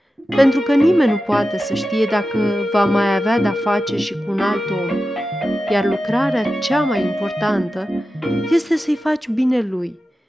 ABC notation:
X:1
M:4/4
L:1/16
Q:"Swing 16ths" 1/4=117
K:Bbdor
V:1 name="Lead electric guitar"
z2 A B3 d2 f2 e2 d2 d2 | B12- B2 z2 | z2 G B3 d2 f2 e2 f2 e2- | e2 d2 f2 e4 z6 |
B2 z12 z2 |]
V:2 name="Reed electric piano"
z [EF] [B,,A,CDEF] z3 [B,,A,CDEF] [EF] [EF] z [B,,A,CDEF] z2 [B,,A,CDEF] z2 | z [EF] [B,,A,CDEF] z3 [B,,A,CDEF] [EF] [EF] z [B,,A,CDEF] z [EF] z [B,,A,CDEF] z | E, [DF] [G,B,DF] z E, z [G,B,DF] z [DF] E, [G,B,DF] z2 [G,B,DF] z E, | E, [DF] [G,B,DF] z E, z [G,B,DF] z [DF] E, [G,B,DF] z2 [G,B,DF] z E, |
[B,,A,CDEF]2 z12 z2 |]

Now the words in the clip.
pentru că nimeni nu poate să știe dacă va mai avea de-a face și cu un alt om, iar lucrarea cea mai importantă este să-i faci bine lui,